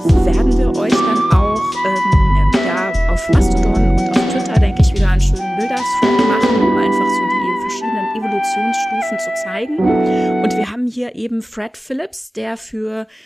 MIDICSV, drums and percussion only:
0, 0, Header, 1, 2, 480
1, 0, Start_track
1, 0, Tempo, 810811
1, 56, Time_signature, 4, 2, 24, 8
1, 6299, End_track
2, 0, Start_track
2, 0, Title_t, "Drums"
2, 55, Note_on_c, 9, 36, 114
2, 55, Note_on_c, 9, 42, 65
2, 55, Note_on_c, 9, 82, 64
2, 114, Note_off_c, 9, 36, 0
2, 114, Note_off_c, 9, 42, 0
2, 114, Note_off_c, 9, 82, 0
2, 196, Note_on_c, 9, 82, 46
2, 255, Note_off_c, 9, 82, 0
2, 303, Note_on_c, 9, 82, 43
2, 362, Note_off_c, 9, 82, 0
2, 440, Note_on_c, 9, 82, 44
2, 499, Note_off_c, 9, 82, 0
2, 531, Note_on_c, 9, 42, 71
2, 531, Note_on_c, 9, 82, 67
2, 544, Note_on_c, 9, 26, 81
2, 547, Note_on_c, 9, 38, 98
2, 591, Note_off_c, 9, 42, 0
2, 591, Note_off_c, 9, 82, 0
2, 604, Note_off_c, 9, 26, 0
2, 606, Note_off_c, 9, 38, 0
2, 684, Note_on_c, 9, 82, 47
2, 744, Note_off_c, 9, 82, 0
2, 774, Note_on_c, 9, 82, 43
2, 784, Note_on_c, 9, 36, 101
2, 833, Note_off_c, 9, 82, 0
2, 843, Note_off_c, 9, 36, 0
2, 922, Note_on_c, 9, 82, 52
2, 982, Note_off_c, 9, 82, 0
2, 1018, Note_on_c, 9, 42, 62
2, 1018, Note_on_c, 9, 82, 59
2, 1077, Note_off_c, 9, 42, 0
2, 1077, Note_off_c, 9, 82, 0
2, 1159, Note_on_c, 9, 82, 43
2, 1218, Note_off_c, 9, 82, 0
2, 1253, Note_on_c, 9, 82, 48
2, 1261, Note_on_c, 9, 36, 93
2, 1312, Note_off_c, 9, 82, 0
2, 1320, Note_off_c, 9, 36, 0
2, 1496, Note_on_c, 9, 42, 62
2, 1496, Note_on_c, 9, 82, 64
2, 1502, Note_on_c, 9, 26, 78
2, 1505, Note_on_c, 9, 38, 102
2, 1555, Note_off_c, 9, 42, 0
2, 1555, Note_off_c, 9, 82, 0
2, 1562, Note_off_c, 9, 26, 0
2, 1564, Note_off_c, 9, 38, 0
2, 1639, Note_on_c, 9, 82, 38
2, 1699, Note_off_c, 9, 82, 0
2, 1741, Note_on_c, 9, 82, 48
2, 1800, Note_off_c, 9, 82, 0
2, 1879, Note_on_c, 9, 82, 43
2, 1938, Note_off_c, 9, 82, 0
2, 1972, Note_on_c, 9, 42, 66
2, 1972, Note_on_c, 9, 82, 64
2, 1975, Note_on_c, 9, 36, 111
2, 2031, Note_off_c, 9, 42, 0
2, 2031, Note_off_c, 9, 82, 0
2, 2034, Note_off_c, 9, 36, 0
2, 2111, Note_on_c, 9, 82, 47
2, 2170, Note_off_c, 9, 82, 0
2, 2218, Note_on_c, 9, 82, 43
2, 2277, Note_off_c, 9, 82, 0
2, 2355, Note_on_c, 9, 82, 48
2, 2414, Note_off_c, 9, 82, 0
2, 2449, Note_on_c, 9, 42, 67
2, 2449, Note_on_c, 9, 82, 71
2, 2462, Note_on_c, 9, 26, 84
2, 2464, Note_on_c, 9, 38, 106
2, 2508, Note_off_c, 9, 42, 0
2, 2508, Note_off_c, 9, 82, 0
2, 2521, Note_off_c, 9, 26, 0
2, 2523, Note_off_c, 9, 38, 0
2, 2602, Note_on_c, 9, 82, 51
2, 2661, Note_off_c, 9, 82, 0
2, 2691, Note_on_c, 9, 82, 42
2, 2704, Note_on_c, 9, 36, 98
2, 2750, Note_off_c, 9, 82, 0
2, 2763, Note_off_c, 9, 36, 0
2, 2839, Note_on_c, 9, 36, 91
2, 2898, Note_off_c, 9, 36, 0
2, 2937, Note_on_c, 9, 42, 60
2, 2937, Note_on_c, 9, 82, 58
2, 2996, Note_off_c, 9, 42, 0
2, 2996, Note_off_c, 9, 82, 0
2, 3075, Note_on_c, 9, 82, 46
2, 3135, Note_off_c, 9, 82, 0
2, 3172, Note_on_c, 9, 82, 49
2, 3231, Note_off_c, 9, 82, 0
2, 3316, Note_on_c, 9, 82, 46
2, 3375, Note_off_c, 9, 82, 0
2, 3415, Note_on_c, 9, 42, 68
2, 3415, Note_on_c, 9, 82, 63
2, 3474, Note_off_c, 9, 42, 0
2, 3474, Note_off_c, 9, 82, 0
2, 3563, Note_on_c, 9, 82, 40
2, 3569, Note_on_c, 9, 38, 76
2, 3622, Note_off_c, 9, 82, 0
2, 3628, Note_off_c, 9, 38, 0
2, 3662, Note_on_c, 9, 82, 48
2, 3663, Note_on_c, 9, 38, 86
2, 3721, Note_off_c, 9, 82, 0
2, 3722, Note_off_c, 9, 38, 0
2, 3799, Note_on_c, 9, 82, 43
2, 3808, Note_on_c, 9, 38, 88
2, 3858, Note_off_c, 9, 82, 0
2, 3868, Note_off_c, 9, 38, 0
2, 6299, End_track
0, 0, End_of_file